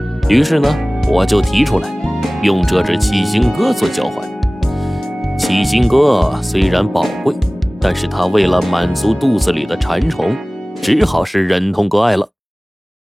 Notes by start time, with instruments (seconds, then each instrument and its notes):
Already playing: fingered electric bass A#1, string section D#3 A#3 F#4, flute F#6
0.23 fingered electric bass F#1, tine electric piano F#3 A#3 C#4 D#4 A#4, kick, closed hi-hat
0.63 fingered electric bass A1, string section C#3 B3 G4, tine electric piano G3 B3 C#4 E4 A4, clean electric guitar B3 C#4 G4, flute F#5, snare, closed hi-hat
1.03 kick, closed hi-hat
1.42 fingered electric bass G#1, string section C3 F#3 G#3, tine electric piano F#3 G#3 C4 D#4 G#4, violin section G#4 G#5, flute G#5, kick, closed hi-hat
1.84 closed hi-hat
2.02 fingered electric bass D#2, violin section F4 F5, flute A#5
2.23 clean electric guitar C4 F#4 G#4, flute G#5, snare, closed hi-hat
2.63 fingered electric bass D#2, violin section D#4 D#5, glockenspiel F#6, kick, closed hi-hat
2.84 fingered electric bass G#2
3.02 violin section F#4 F#5, flute G#5, kick, closed hi-hat
3.41 tine electric piano F#3 G#3 C4 D#4 G#4, violin section F#4 F#5, kick, closed hi-hat
3.65 flute F#5
3.83 clean electric guitar C4 F#4 G#4, flute G#5, snare, closed hi-hat
4.22 closed hi-hat
4.43 kick
4.61 fingered electric bass F#1, string section A#2 G#3 D#4, tine electric piano F#3 A#3 C#4 D#4 G#4, kick, closed hi-hat
4.66 flute F#5
5.03 closed hi-hat
5.24 fingered electric bass F#1
5.42 clean electric guitar A#3 D#4 G#4, snare, closed hi-hat
5.64 fingered electric bass C#2
5.83 kick, closed hi-hat
6.22 fingered electric bass A#1, kick, closed hi-hat
6.61 fingered electric bass B1, tine electric piano F3 F#3 A#3 C#4 D#4, kick, snare, closed hi-hat
7.02 clean electric guitar A#3 D#4 G#4, snare, closed hi-hat
7.42 kick, closed hi-hat
7.62 kick
7.81 fingered electric bass F#1, string section A#2 G#3 D#4, tine electric piano F#3 A#3 C#4 D#4 G#4, violin section G#4 G#5, glockenspiel D#6, kick, closed hi-hat
8.22 closed hi-hat
8.41 fingered electric bass C#2, tine electric piano F#3 A#3 C#4 D#4 A#4
8.61 clean electric guitar A#3 D#4 G#4, snare, closed hi-hat
8.81 fingered electric bass C#2, tine electric piano F#3 A#3 C#4 D#4 G#4
9.03 closed hi-hat
9.41 violin section F#4 F#5, kick, closed hi-hat
9.81 kick, closed hi-hat
10.02 kick
10.21 clean electric guitar A#3 D#4 G#4
10.83 snare
11.00 fingered electric bass E1, tine electric piano E3 G#3 B3 D#4 G#4, kick, closed hi-hat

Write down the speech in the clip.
于是呢。”我就提出来，用这只七星鸽做交换。七星鸽虽然宝贵，但是他为了满足肚子里的馋虫，只好是忍痛割爱了。